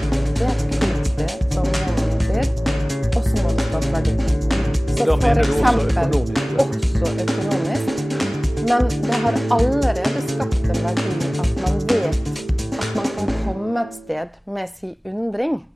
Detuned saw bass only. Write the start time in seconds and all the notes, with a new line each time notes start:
0.02 A1
0.36 A1
0.71 A1
1.18 A1
1.51 A1
1.87 A1
2.20 A1
2.57 A1
3.03 A1
3.36 A1
3.72 A1
4.05 A1
4.41 A1
4.87 A1
5.21 A1
5.56 A1
13.28 A1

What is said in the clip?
Det er et kult sted, som ungdommene sier. Og så må det skape verdi. Mm. Og da mener du også økonomisk? Vel? Også økonomisk. Men det har allerede skapt en verdi at man vet at man kan komme et sted med sin undring.